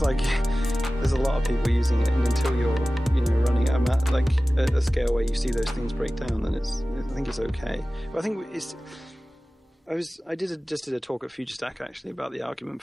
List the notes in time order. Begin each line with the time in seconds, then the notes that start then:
Already playing: D#3 A#3 D4 G4 A#4
0.04 D#1, closed hi-hat
0.24 closed hi-hat
0.45 closed hi-hat
0.65 closed hi-hat, open hi-hat
0.70 closed hi-hat
0.75 closed hi-hat
0.80 closed hi-hat
0.85 clap, closed hi-hat
1.05 D#1, kick
1.16 cross-stick
1.25 closed hi-hat
1.45 cross-stick, closed hi-hat
1.65 C2 C4 D4 G4, kick, closed hi-hat
1.85 closed hi-hat
2.05 closed hi-hat
2.26 closed hi-hat
2.31 closed hi-hat
2.36 closed hi-hat
2.41 closed hi-hat
2.46 clap, closed hi-hat
2.77 cross-stick
2.86 closed hi-hat
2.97 cross-stick
3.06 C2, kick, closed hi-hat
3.26 C2, closed hi-hat
3.46 closed hi-hat
3.67 closed hi-hat
3.86 C2, kick, closed hi-hat
3.93 closed hi-hat
4.00 closed hi-hat
4.07 clap, closed hi-hat
4.27 C2, kick
4.38 cross-stick
4.47 closed hi-hat
4.67 C2, kick, cross-stick, closed hi-hat
4.87 D#1 D#3 A#3 D4 G4 A#4, kick, closed hi-hat
5.08 closed hi-hat
5.28 closed hi-hat
5.48 closed hi-hat
5.53 closed hi-hat
5.58 closed hi-hat
5.63 closed hi-hat
5.68 clap, closed hi-hat
6.08 closed hi-hat
6.28 D#1, kick, closed hi-hat
6.48 D#1
7.09 open hi-hat
7.29 clap
7.49 D#1, kick
8.10 C4 D4